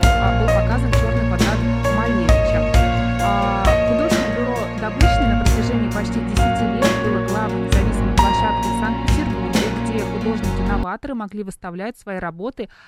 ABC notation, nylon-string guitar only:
X:1
M:6/8
L:1/16
Q:3/8=44
K:Bbm
V:1 name="Nylon-string guitar" clef=bass
B,, B, F, B, F, B, B,, B, F, B, F, B, | B,, B, F, B, F, B, B,, B, F, B, F, B, | B,, B, G, B, G, B, B,, B, G, B, G, B, | B,, B, G, B, G, B, B,, B, G, B, G, B, |]